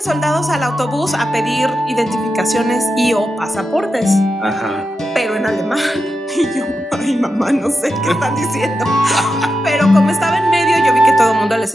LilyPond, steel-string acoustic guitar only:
\new Staff \with { instrumentName = "Steel-string acoustic guitar" } { \time 4/4 \key g \lydian \tempo 4 = 62 d8 e'8 <d' e' a'>8 d'8 a8 e'8 d'8 e'8 | g8 g'8 <d' g' b'>8 d'8 d'8 g'8 d'8 g'8 | a,8 g'8 <cis' g' a'>8 cis'8 g8 g'8 cis'8 g'8 | }